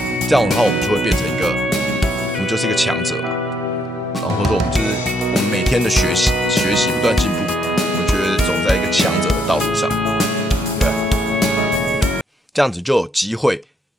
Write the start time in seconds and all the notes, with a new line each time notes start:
Already playing: B1 B2 C#3 F#3 B3 D#4 F#4 C#5
0.06 shaker
0.21 B1, closed hi-hat, shaker
0.35 B3 D#4 F#4 C#5, shaker
0.51 B4, snare, closed hi-hat, shaker
0.66 B3 D#4 F#4 D#5, shaker
0.81 B1, closed hi-hat
0.96 shaker
1.11 B1 C#5, kick, closed hi-hat, shaker
1.27 shaker
1.42 B1, closed hi-hat
1.57 shaker
1.72 C#2, snare, closed hi-hat, shaker
1.87 shaker
2.02 B1 B2 E3 G3 B3 E4 G4 E5, kick, open hi-hat, shaker
2.18 shaker
2.34 B4
2.63 B3 E4 G4 C#5
3.23 B3 E4 G4 E5
4.15 G5 C#6, snare
4.30 F#5 B5, high tom
4.45 C#5 G5, mid tom
4.60 B4 E5, floor tom
4.75 B1 B2 F#3 B3 F#4 A#4 D#5, kick, crash, shaker
4.91 shaker
5.05 B1 F#4, closed hi-hat
5.20 B3 F#4 A#4 D#5, closed hi-hat, shaker
5.36 snare, closed hi-hat, tambourine, shaker
5.52 shaker
5.66 B1, kick, closed hi-hat
5.81 closed hi-hat, shaker
5.96 B1 B3 F#4 A#4 B4 D#5, kick, closed hi-hat, shaker
6.12 shaker
6.26 B1 B3 F#4 D#5 A#5, kick, closed hi-hat, shaker
6.42 shaker
6.57 C#2, snare, closed hi-hat, tambourine, shaker
6.72 B3 F#4 D#5 A#5, shaker
6.87 D#2, open hi-hat, shaker
7.03 shaker
7.17 E2 E3 B3 E4 G#4 D#5, kick, closed hi-hat, shaker
7.33 shaker
7.48 E2 G#4, closed hi-hat
7.63 B3 E4 G#4 D#5, closed hi-hat, shaker
7.78 snare, closed hi-hat, tambourine, shaker
7.94 shaker
8.08 E2, kick, closed hi-hat
8.23 shaker
8.38 E2 B3 E4 G#4 A#4 D#5, kick, closed hi-hat, shaker
8.55 shaker
8.69 E2 B3 E4 G#4 B4 D#5, kick, closed hi-hat, shaker
8.84 shaker
8.99 E2 A4, snare, closed hi-hat, tambourine, shaker
9.14 B3 E4 G#4 D#5, shaker
9.30 A1 A2 C#3 A3 E4 G#4 C#5, kick, open hi-hat, shaker
9.45 shaker
9.60 G#4, closed hi-hat, shaker
9.76 shaker
9.90 A1 G#4, closed hi-hat
10.05 A3 E4 G#4 C#5, shaker
10.20 snare, closed hi-hat, tambourine, shaker
10.36 shaker
10.51 A1, kick, closed hi-hat
10.66 closed hi-hat, shaker
10.81 A1 A3 E4 G#4 C#5 E5, kick, closed hi-hat, shaker
10.97 shaker
11.11 A1 A3 E4 G#4 C#5, kick, closed hi-hat, shaker
11.27 shaker
11.42 A1, snare, closed hi-hat, tambourine, shaker
11.57 A3 E4 G#4 D#5, shaker
11.72 E1, open hi-hat, shaker
11.87 shaker
12.01 F#1 F#3 A#3 C#4 E4 F#4 A#4 C#5, kick, closed hi-hat, shaker
12.18 shaker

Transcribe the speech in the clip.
这样的话，我们就会变成一个，我们就是一个强者嘛。然后或者说，我们就是我们每天的学习学习不断进步，我们就会走在一个强者的道路上，对，这样子就有机会